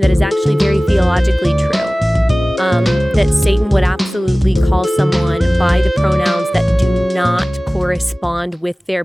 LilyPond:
<<
  \new Staff \with { instrumentName = "Alto saxophone" } { \time 4/4 \key bes \lydian \tempo 4 = 106 r8 a'4 c''4 d''8 e''4 | ees''8 des''8 c''8 aes'4. r4 | r8 a'4 c''4 d''4 cis''8~ | cis''2. r4 | }
  \new Staff \with { instrumentName = "Tine electric piano" } { \time 4/4 \key bes \lydian << { r1 | r1 | r1 | r2 r8 ees''16 f''16 g''8 c'''8 | } \\ { <e' f' a' c''>1 | <des' f' aes' c''>1 | <e' f' a' c''>1 | <des' f' aes' des''>1 | } >> }
  \new Staff \with { instrumentName = "Fingered electric bass" } { \clef bass \time 4/4 \key bes \lydian d,8 r16 d16 d,8 f,8. r16 d,8 r8 a,,8 | bes,,8 r16 bes,16 des,8 d,8. r16 des,8 r8 c,8 | d,8 r16 d16 d,8 f,8. r16 d,8 r8 a,,8 | bes,,8 r16 bes,16 des,8 d,8. r16 des,8 r8 aes,,8 | }
  \new DrumStaff \with { instrumentName = "Drums" } \drummode { \time 4/4 <hh bd>8 hh16 hh16 <hc hh sn>16 hh16 <hho bd>16 hh16 <hh bd>16 hh16 hh16 hh16 <hc hh sn>16 hh16 hho16 <hh bd>16 | <hh bd>8 hh16 hh16 <hc hh sn>16 hh16 <hho bd>16 hh16 <hh bd>16 hh16 <hh bd>16 hh16 <hc hh sn>16 hh16 hho16 <hh bd>16 | <hh bd>8 hh16 hh16 <hc hh sn>16 hh16 <hho bd>16 hh16 <hh bd>16 hh16 hh16 hh16 <hc hh sn>16 hh16 hho16 <hh bd>16 | <hh bd>16 hh16 hh16 hh16 <hc hh sn>16 hh16 <hho bd>16 hh16 <hh bd>16 hh16 <hh bd>16 hh16 <hc hh sn>16 hh16 hho16 <hh bd>16 | }
>>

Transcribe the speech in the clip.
that is actually very theologically true. Um, that Satan would absolutely call someone by the pronouns that do not correspond with their